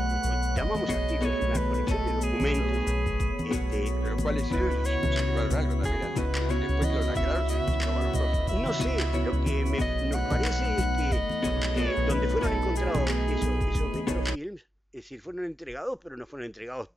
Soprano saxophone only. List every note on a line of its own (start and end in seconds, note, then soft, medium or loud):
0.00 0.60 F#5 loud
0.58 1.26 D#5 medium
1.25 1.59 C#5 medium
1.57 1.89 B4 medium
1.91 2.25 A4 medium
2.23 3.54 G#4 medium
4.53 4.88 B4 medium
4.86 5.51 C#5 loud
5.85 6.19 G#4 medium
6.18 6.52 B4 medium
6.51 6.85 C#5 medium
6.84 7.16 D#5 medium
7.17 7.47 E5 loud
7.50 8.17 E5 loud
8.16 8.48 D#5 loud
8.49 9.43 E5 medium
9.81 10.15 D#5 loud
10.14 11.14 F#5 loud
11.12 11.80 D#5 loud
11.78 12.11 C#5 loud
12.11 12.46 B4 medium
12.44 12.77 A4 loud
12.77 14.04 G#4 medium